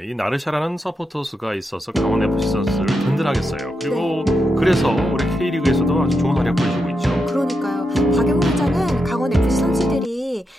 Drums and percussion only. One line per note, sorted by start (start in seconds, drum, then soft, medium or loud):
1.96 closed hi-hat medium
2.42 closed hi-hat medium
2.88 snare loud
2.88 closed hi-hat medium
3.35 closed hi-hat medium
3.59 closed hi-hat soft
3.81 closed hi-hat medium
4.27 closed hi-hat medium
4.73 snare loud
4.73 closed hi-hat medium
5.19 closed hi-hat medium
5.65 closed hi-hat medium
6.11 closed hi-hat medium
6.58 snare loud
6.58 closed hi-hat medium
7.04 snare medium
7.04 closed hi-hat medium
7.28 closed hi-hat soft
7.50 closed hi-hat medium
7.96 closed hi-hat medium
8.42 snare loud
8.42 closed hi-hat medium
8.88 closed hi-hat medium
9.34 kick loud
9.34 closed hi-hat medium
9.59 closed hi-hat soft
9.81 closed hi-hat medium